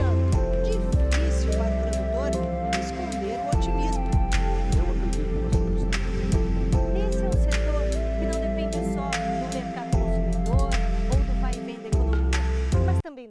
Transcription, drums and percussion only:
0.32 kick loud
0.32 closed hi-hat medium
0.72 closed hi-hat soft
0.92 kick loud
0.92 closed hi-hat soft
1.12 clap loud
1.12 closed hi-hat medium
1.52 closed hi-hat medium
1.93 closed hi-hat medium
2.33 closed hi-hat medium
2.73 clap loud
2.73 closed hi-hat medium
3.12 closed hi-hat medium
3.52 kick loud
3.52 closed hi-hat medium
3.93 closed hi-hat soft
4.12 kick loud
4.12 closed hi-hat soft
4.32 clap loud
4.32 closed hi-hat medium
4.72 kick loud
4.72 closed hi-hat medium
5.13 closed hi-hat medium
5.52 kick loud
5.52 closed hi-hat medium
5.93 clap loud
5.93 closed hi-hat medium
6.32 kick loud
6.32 closed hi-hat medium
6.72 kick loud
6.72 closed hi-hat medium
7.12 closed hi-hat soft
7.32 kick loud
7.32 closed hi-hat medium
7.52 clap loud
7.52 closed hi-hat medium
7.92 closed hi-hat medium
8.33 closed hi-hat medium
8.73 closed hi-hat medium
9.13 clap loud
9.13 closed hi-hat medium
9.52 closed hi-hat medium
9.93 kick loud
9.93 closed hi-hat medium
10.33 closed hi-hat soft
10.46 closed hi-hat soft
10.53 kick loud
10.59 closed hi-hat medium
10.72 clap loud
10.72 closed hi-hat medium
11.12 kick loud
11.12 closed hi-hat medium
11.53 closed hi-hat medium
11.92 kick medium
11.92 closed hi-hat medium
12.13 cross-stick medium
12.33 clap loud
12.33 closed hi-hat medium
12.72 kick loud
12.72 closed hi-hat medium

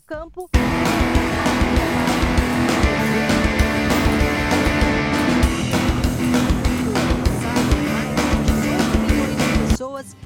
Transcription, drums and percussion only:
0.54 kick loud
0.54 open hi-hat soft
0.85 snare loud
0.85 open hi-hat medium
1.00 kick medium
1.15 kick medium
1.15 open hi-hat medium
1.46 snare loud
1.46 open hi-hat medium
1.61 kick medium
1.76 kick medium
1.76 open hi-hat medium
2.07 snare loud
2.07 open hi-hat medium
2.22 kick medium
2.38 kick loud
2.38 open hi-hat medium
2.69 snare loud
2.69 open hi-hat medium
2.83 kick loud
2.99 open hi-hat soft
3.29 snare loud
3.29 open hi-hat medium
3.44 kick medium
3.60 kick loud
3.60 open hi-hat medium
3.90 snare loud
3.90 open hi-hat medium
4.05 kick medium
4.20 kick medium
4.20 open hi-hat medium
4.51 snare loud
4.51 open hi-hat medium
4.66 kick medium
4.81 kick medium
4.81 snare medium
5.12 snare medium
5.28 snare medium
5.43 kick loud
5.43 crash loud
5.73 snare loud
5.73 open hi-hat medium
5.89 kick medium
6.04 kick medium
6.04 open hi-hat medium
6.34 snare loud
6.34 open hi-hat medium
6.50 kick medium
6.65 kick medium
6.65 open hi-hat medium
6.95 snare loud
6.95 open hi-hat medium
7.10 kick medium
7.25 kick medium
7.25 open hi-hat medium
7.56 snare loud
7.56 open hi-hat medium
7.71 kick loud
7.86 open hi-hat soft
8.17 snare loud
8.17 open hi-hat medium
8.33 kick medium
8.48 kick medium
8.48 open hi-hat medium
8.79 snare loud
8.79 open hi-hat medium
8.94 kick medium
9.09 kick medium
9.09 open hi-hat medium
9.39 snare loud
9.39 open hi-hat medium
9.55 kick medium
9.70 kick medium
9.70 open hi-hat medium

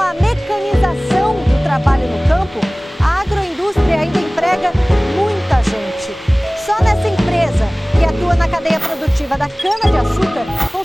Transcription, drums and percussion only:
0.20 kick medium
0.38 closed hi-hat medium
0.60 closed hi-hat soft
0.73 kick medium
0.73 closed hi-hat medium
1.10 snare loud
1.10 closed hi-hat medium
1.46 kick medium
1.46 snare soft
1.46 closed hi-hat medium
1.86 kick loud
1.86 closed hi-hat medium
2.25 kick medium
2.25 closed hi-hat medium
2.62 snare loud
2.62 closed hi-hat medium
3.00 kick medium
3.00 closed hi-hat medium
3.42 closed hi-hat medium
3.65 closed hi-hat soft
3.77 kick medium
3.77 closed hi-hat medium
4.14 snare medium
4.14 closed hi-hat medium
4.53 snare soft
4.53 closed hi-hat medium
4.75 kick medium
4.90 kick medium
4.90 closed hi-hat medium
5.30 closed hi-hat medium
5.52 kick medium
5.66 snare loud
5.66 closed hi-hat medium
6.08 closed hi-hat medium
6.28 kick medium
6.46 closed hi-hat medium
6.69 closed hi-hat soft
6.81 kick medium
6.81 closed hi-hat medium
7.18 snare loud
7.18 closed hi-hat medium
7.54 kick medium
7.54 snare soft
7.54 closed hi-hat medium
7.94 kick loud
7.94 closed hi-hat medium
8.32 kick medium
8.32 closed hi-hat medium
8.70 snare loud
8.70 closed hi-hat medium
9.08 kick medium
9.08 closed hi-hat medium
9.50 closed hi-hat medium
9.72 closed hi-hat soft
9.85 kick medium
9.85 closed hi-hat medium
10.11 closed hi-hat soft
10.22 snare medium
10.22 closed hi-hat medium
10.61 closed hi-hat medium

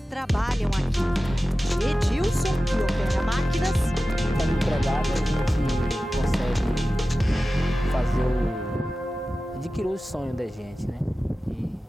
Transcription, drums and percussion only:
0.29 kick loud
0.29 closed hi-hat medium
0.51 closed hi-hat medium
0.73 closed hi-hat medium
0.94 closed hi-hat medium
1.16 snare loud
1.16 closed hi-hat medium
1.38 closed hi-hat medium
1.59 closed hi-hat medium
1.70 shaker medium
1.81 closed hi-hat medium
2.02 kick loud
2.02 closed hi-hat medium
2.24 closed hi-hat medium
2.45 closed hi-hat medium
2.67 closed hi-hat medium
2.89 snare loud
2.89 closed hi-hat medium
3.10 kick medium
3.10 closed hi-hat medium
3.10 shaker medium
3.32 closed hi-hat medium
3.53 closed hi-hat medium
3.65 shaker medium
3.75 kick loud
3.75 closed hi-hat medium
3.86 high conga loud
3.97 closed hi-hat medium
3.97 high bongo medium
4.08 high conga medium
4.18 closed hi-hat medium
4.30 high conga medium
4.39 closed hi-hat medium
4.39 high bongo soft
4.52 low conga medium
4.61 snare loud
4.61 closed hi-hat medium
4.73 high bongo medium
4.73 low conga medium
4.83 closed hi-hat medium
5.04 closed hi-hat medium
5.15 high bongo medium
5.15 low conga medium
5.15 shaker medium
5.26 closed hi-hat medium
5.47 kick loud
5.47 closed hi-hat medium
5.47 high bongo medium
5.59 high conga medium
5.69 closed hi-hat medium
5.91 closed hi-hat medium
5.91 high bongo medium
6.02 high conga medium
6.12 closed hi-hat medium
6.24 high bongo medium
6.24 low conga medium
6.34 snare loud
6.34 closed hi-hat medium
6.45 low conga medium
6.55 kick medium
6.55 closed hi-hat medium
6.55 shaker medium
6.67 high bongo medium
6.77 closed hi-hat medium
6.89 low conga medium
6.99 closed hi-hat medium
6.99 high bongo medium
7.10 shaker medium
7.20 kick loud
7.20 crash medium

